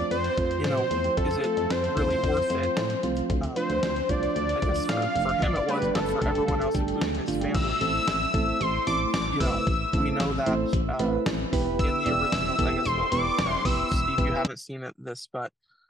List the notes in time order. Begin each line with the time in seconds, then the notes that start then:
0.00 F3 A3 C4 F4
0.11 F2 C5, closed hi-hat
0.24 closed hi-hat
0.37 F2 F3 A3 C4 F4, kick, closed hi-hat
0.51 closed hi-hat
0.64 A2 C5, snare, closed hi-hat
0.77 closed hi-hat
0.91 E2 F3 A3 C4 E4, closed hi-hat
1.04 F3 A3 C4 G4, closed hi-hat
1.17 F2 A4, kick, closed hi-hat
1.31 closed hi-hat
1.44 F3 A3 C4 F4, closed hi-hat
1.57 F2, closed hi-hat
1.70 F2 C5, snare, closed hi-hat
1.84 closed hi-hat
1.97 E2 F3 A3 C4 E4 C5, kick, closed hi-hat
2.10 F3 A3 C4 F4, closed hi-hat
2.24 F2, kick, closed hi-hat
2.37 closed hi-hat
2.50 F2 F3 A3 C4 F4, closed hi-hat
2.63 closed hi-hat
2.77 A2, snare, closed hi-hat
2.90 closed hi-hat
3.03 C2 F3 A3 C4 F4, closed hi-hat
3.17 F3 A3 C4 F4, closed hi-hat
3.30 D2, kick, closed hi-hat
3.43 closed hi-hat
3.56 F3 A3 D4 F4 C5, closed hi-hat
3.70 D2, closed hi-hat
3.83 D2, snare, closed hi-hat
3.96 closed hi-hat
4.09 C2 F3 A3 D4 F4 D5, kick, closed hi-hat
4.23 F3 A3 D4 F4, closed hi-hat
4.36 D2, closed hi-hat
4.49 closed hi-hat
4.62 D2 F3 A3 D4 F4, kick, closed hi-hat
4.76 closed hi-hat
4.89 A2 F5, snare, closed hi-hat
5.02 closed hi-hat
5.15 F1 F3 A3 D4 F4, closed hi-hat
5.29 F3 A3 D4 F4, closed hi-hat
5.42 G1 D5, kick, closed hi-hat
5.56 closed hi-hat
5.69 G3 A3 D4 G4 B4, closed hi-hat
5.82 G1, closed hi-hat
5.95 G1 A4, snare, closed hi-hat
6.09 closed hi-hat
6.22 F1 G3 A3 D4 G4, kick, closed hi-hat
6.35 G3 A3 D4 G4, closed hi-hat
6.48 G1, kick, closed hi-hat
6.62 closed hi-hat
6.75 G1 G3 A3 D4 G4, kick, closed hi-hat
6.88 closed hi-hat
7.01 D2, snare, closed hi-hat
7.15 closed hi-hat
7.28 G1 G3 A3 D4 F4, closed hi-hat
7.41 G3 A3 D4 G4, closed hi-hat
7.54 A1 E6, kick, closed hi-hat, crash
7.81 A1 A3 C4 E4 A4, closed hi-hat
8.08 A1, snare, closed hi-hat
8.34 A1 A3 C4 E4 A4, kick, closed hi-hat
8.61 A1 C6, closed hi-hat
8.87 A1 A3 C4 E4 A4 D6, closed hi-hat
9.14 A1 D6, snare, closed hi-hat
9.40 G1 A3 C4 E4 B4 E6, kick, open hi-hat
9.67 A1, kick, closed hi-hat
9.93 A1 A3 C4 E4 A4, kick, closed hi-hat
10.20 A1, snare, closed hi-hat
10.46 A1 A3 C4 E4 C5, closed hi-hat
10.73 A1, kick, closed hi-hat
10.99 A1 A3 C4 E4 B4, closed hi-hat
11.26 A1, snare, closed hi-hat
11.53 E1 B3 E4 G4 B4, kick, open hi-hat
11.79 E6, kick, closed hi-hat
12.06 E1 B3 E4 G4 D5, closed hi-hat
12.32 E1, snare, closed hi-hat
12.59 E1 B3 E4 G4 A4, kick, closed hi-hat
12.85 E1 C6, closed hi-hat
13.12 E1 B3 E4 G4 B4 D6, closed hi-hat
13.39 E1, snare, closed hi-hat
13.51 C6
13.65 F1 B3 E4 G4 B4 E6, kick, open hi-hat
13.92 E1, kick, closed hi-hat
14.18 E1 B3 E4 G4 B4, kick, closed hi-hat
14.45 E1, snare, closed hi-hat